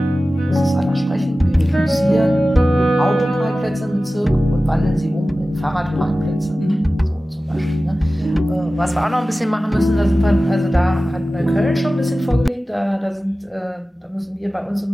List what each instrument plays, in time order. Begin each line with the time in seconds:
Already playing: upright bass F#2, tine electric piano C#3 F#3 B3 C#4 D#4
0.49 tine electric piano C#3 F#3 B3
0.55 tine electric piano C#4
1.40 upright bass F2
1.54 upright bass E2
1.73 tenor saxophone D#4
1.87 tenor saxophone C#4
2.05 tine electric piano C#3 F#3
2.09 tine electric piano B3 D#4
2.56 upright bass E2, tenor saxophone B3
2.73 tine electric piano C#3 F#3
2.77 tine electric piano B3 F#4
4.24 upright bass E1, tine electric piano D#3 G#3
4.28 tine electric piano C#4 F#4
4.76 tine electric piano D#3 G#3
4.81 tine electric piano C#4 F#4
5.29 upright bass F#1
5.92 tine electric piano D#3 G3 C#4
5.99 tine electric piano G#3 F#4
6.85 upright bass E2
6.99 upright bass D#2
7.50 tine electric piano D#3 G#3
7.54 tine electric piano C#4 F#4
8.01 upright bass D#2
8.19 tine electric piano D#3 G#3
8.23 tine electric piano C#4 D#4
8.33 upright bass D2, tine electric piano E3 A3
8.37 tine electric piano D4 F#4
9.72 upright bass C#2, tine electric piano C#3 F#3
9.76 tine electric piano B3 E4
10.24 tine electric piano C#3 F#3
10.28 tine electric piano B3 E4
10.74 upright bass D#2
11.40 tine electric piano C#3 F#3 B3
11.46 tine electric piano E4
12.31 upright bass B1